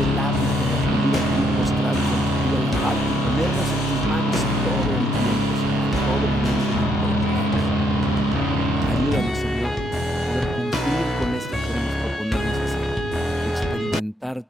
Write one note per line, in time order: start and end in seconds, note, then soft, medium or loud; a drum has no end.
0.00 0.15 C#1 loud
0.00 0.86 C#2 medium
0.00 0.81 G#2 medium
0.00 0.84 C#3 loud
0.00 0.83 G#3 loud
0.00 0.81 E4 loud
0.00 kick medium
0.33 0.96 E1 loud
0.33 open hi-hat medium
0.82 1.92 G#2 medium
0.82 1.94 C#3 medium
0.82 1.95 G#3 medium
0.82 1.96 E4 medium
0.82 kick medium
0.86 1.92 C#2 medium
1.13 1.75 E1 loud
1.13 2.73 C#2 medium
1.13 2.72 G#2 medium
1.13 2.76 C#3 medium
1.13 snare loud
1.13 open hi-hat medium
1.63 kick medium
1.92 2.55 E1 medium
1.92 2.72 C#2 medium
1.92 2.72 G#2 medium
1.92 2.74 C#3 medium
1.92 2.75 G#3 medium
1.92 open hi-hat medium
1.96 2.76 E4 medium
2.72 3.12 C#1 loud
2.72 4.07 C#2 medium
2.72 4.01 G#2 medium
2.72 4.05 C#3 loud
2.72 4.04 G#3 loud
2.72 kick loud
2.72 open hi-hat medium
2.76 4.03 E4 loud
3.25 3.47 C#1 loud
3.39 snare soft
3.53 4.16 G#1 loud
3.53 open hi-hat medium
4.03 5.12 G#2 medium
4.03 5.13 C#3 medium
4.03 5.14 G#3 medium
4.03 5.15 E4 loud
4.03 kick medium
4.07 5.11 C#2 medium
4.32 4.96 B1 loud
4.32 5.92 C#2 medium
4.32 5.92 G#2 medium
4.32 5.95 C#3 loud
4.32 snare loud
4.32 open hi-hat medium
4.83 kick medium
5.11 5.53 G#1 medium
5.11 5.91 C#2 medium
5.11 5.91 G#2 medium
5.11 5.92 C#3 medium
5.11 5.94 G#3 loud
5.11 5.94 E4 medium
5.11 open hi-hat medium
5.64 5.87 F#1 medium
5.91 6.54 C#1 loud
5.91 7.20 C#2 medium
5.91 7.20 G#2 medium
5.91 7.20 C#3 loud
5.91 7.21 G#3 loud
5.91 7.21 E4 loud
5.91 kick loud
5.91 snare medium
6.44 snare medium
6.59 snare medium
6.72 7.35 E1 medium
6.72 high tom medium
7.23 8.32 G#2 medium
7.23 8.32 C#3 medium
7.23 8.31 G#3 medium
7.23 8.31 E4 medium
7.23 high tom medium
7.27 8.31 C#2 medium
7.37 mid tom medium
7.53 8.15 E1 loud
7.53 9.11 C#2 medium
7.53 9.11 G#2 medium
7.53 9.12 C#3 medium
7.53 mid tom loud
8.03 mid tom medium
8.17 mid tom medium
8.32 8.95 E1 medium
8.32 9.11 C#2 medium
8.32 9.11 G#2 medium
8.32 9.12 C#3 medium
8.32 mid tom medium
8.36 9.12 G#3 medium
8.36 9.13 E4 medium
8.82 floor tom loud
8.96 floor tom medium
9.11 9.70 C#1 medium
9.11 9.64 F#4 medium
9.11 kick loud
9.11 open hi-hat medium
9.65 10.73 G#4 medium
9.77 kick medium
9.92 10.50 E1 medium
9.92 open hi-hat medium
10.42 kick medium
10.72 11.30 B1 medium
10.72 11.53 B4 loud
10.72 snare loud
10.72 open hi-hat medium
11.22 kick medium
11.52 12.10 C#1 medium
11.52 12.35 C#5 loud
11.52 open hi-hat medium
12.32 12.89 C#1 medium
12.32 12.82 G#4 medium
12.32 kick loud
12.32 open hi-hat medium
12.83 14.00 G#4 medium
12.97 kick medium
13.11 13.69 E1 medium
13.11 open hi-hat medium
13.62 kick medium
13.92 14.00 F#1 medium
13.92 snare loud
13.92 open hi-hat medium